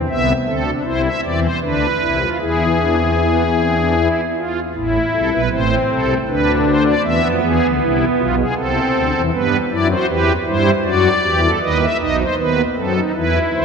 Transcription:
0.09 C2 C3 B3 E5
0.47 D2 D3 C4 A4
0.66 D4
0.84 C2 C3 E4 C5
1.04 E5
1.22 E2 E3 C4 D5
1.42 C5
1.62 D2 D3 D4 B4
2.01 C2 C3 E4
2.21 F4
2.40 E2 E3 E4 G#4
2.79 D4
2.99 C4
3.19 B3
3.58 C4
3.77 D4
3.96 E4
4.36 F4
4.74 A1 A2 E4
5.13 C2 C3 A4
5.32 B1 B2 B4
5.51 A1 A2 C4 C5
5.90 C2 C3 A4
6.28 D2 D3 D4 B4
6.66 C5
6.85 D5
7.03 E2 E3 B3 E5
7.23 F2 F3
7.43 E2 E3 G#4
7.62 D2 D3
7.81 C2 C3 E4
8.18 B1 B2 F4
8.37 G#4
8.56 C2 C3 C4 A4
8.94 D2 D3
9.14 E2 E3
9.33 G2 G3 B3 B4
9.71 F#2 F#3 E4 D5
9.89 F#4 C5
10.08 E2 E3 G4 B4
10.46 G2 G3 E4 C5
10.84 F#2 F#3 F#4 D5
11.24 E2 E3 G4
11.42 A4
11.61 D#2 D#3 B4 D#5
11.81 E5
12.00 B1 B2 D#4 D#5
12.19 C5
12.37 D#2 D#3 B3 B4
12.76 F#2 F#3 C4 A4
12.95 D#4
13.14 E2 E3 E4 B4
13.53 D2 D3 C5

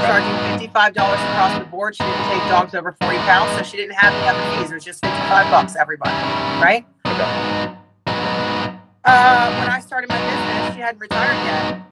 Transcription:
Already playing: B3 D#4
0.00 G#2 F#3
0.14 G#2 F#3 B3 D#4
0.98 E3 G#3 B3 D#4
1.16 E3 G#3 B3 D#4
2.00 E3 G#3 B3 D#4
2.18 E3 G#3 B3 D#4
3.02 E3 G#3 B3 D#4
3.19 E3 G#3 B3 D#4
4.03 E3 G#3 B3 D#4
4.21 E3 G#3 B3 D#4
5.03 D#3 G3 C#4 E4
5.21 D#3 G3 C#4 E4
6.05 D#3 G3 C#4 E4
6.22 D#3 G3 C#4 E4
7.06 G#2 F#3 B3 D#4
7.23 G#2 F#3 B3 D#4
8.07 G#2 F#3 B3 D#4
8.24 G#2 F#3 B3 D#4
9.08 G#2 F#3 B3 D#4
9.26 G#2 F#3 B3 D#4
10.10 G#2 F#3 B3 D#4
10.27 G#2 F#3 B3 D#4
11.11 G#2 F#3 B3 D#4
11.29 G#2 F#3 B3 D#4

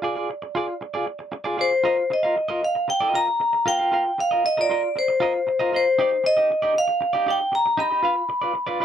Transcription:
Already playing: D5
0.02 F4 G#4 D5
0.15 F4 G#4 D5
0.30 muted clean electric guitar stroke
0.42 muted clean electric guitar stroke
0.55 F4 G#4 D5
0.68 muted clean electric guitar stroke
0.81 muted clean electric guitar stroke
0.94 F4 G#4 D5
1.06 muted clean electric guitar stroke
1.19 muted clean electric guitar stroke
1.32 muted clean electric guitar stroke
1.44 F4 G#4 D5
1.57 F4 G#4 C5 D5
1.71 muted clean electric guitar stroke
1.84 F4 A#4 D#5
1.97 muted clean electric guitar stroke
2.10 D#5, muted clean electric guitar stroke
2.23 F4 A#4 F5
2.36 muted clean electric guitar stroke
2.48 F4 A#4 D#5
2.63 F5, muted clean electric guitar stroke
2.75 muted clean electric guitar stroke
2.88 G5, muted clean electric guitar stroke
3.00 F4 A#4 D#5
3.14 F4 A#4 D#5 A#5
3.27 muted clean electric guitar stroke
3.40 muted clean electric guitar stroke
3.53 muted clean electric guitar stroke
3.66 F4 A#4 F5 G5
3.79 F4 A#4 F5
3.92 F4 A#4 F5
4.05 muted clean electric guitar stroke
4.18 F5, muted clean electric guitar stroke
4.31 F4 A#4 D#5
4.45 D#5, muted clean electric guitar stroke
4.57 F4 A#4 D5 D#5
4.70 F4 A#4 D#5
4.83 muted clean electric guitar stroke
4.96 C5, muted clean electric guitar stroke
5.08 muted clean electric guitar stroke
5.20 F4 A#4 D#5
5.34 muted clean electric guitar stroke
5.47 muted clean electric guitar stroke
5.59 F4 A#4 D#5
5.72 F4 A#4 C5 D#5
5.86 muted clean electric guitar stroke
5.99 D#4 G4 D5
6.11 muted clean electric guitar stroke
6.24 D#5, muted clean electric guitar stroke
6.37 D#4 G4 D#5
6.51 muted clean electric guitar stroke
6.62 D#4 G4 D5
6.75 F5, muted clean electric guitar stroke
6.88 muted clean electric guitar stroke
7.01 muted clean electric guitar stroke
7.13 D#4 G4 D5
7.26 D#4 G4 D5
7.31 G5
7.40 muted clean electric guitar stroke
7.52 A#5, muted clean electric guitar stroke
7.66 muted clean electric guitar stroke
7.77 D#4 G4 D#5 B5
7.91 D#4 G4 D#5
8.03 F4 B4 F5
8.16 muted clean electric guitar stroke
8.29 muted clean electric guitar stroke
8.41 F4 B4 D5
8.54 muted clean electric guitar stroke
8.67 F4 B4 D5
8.80 F4 B4

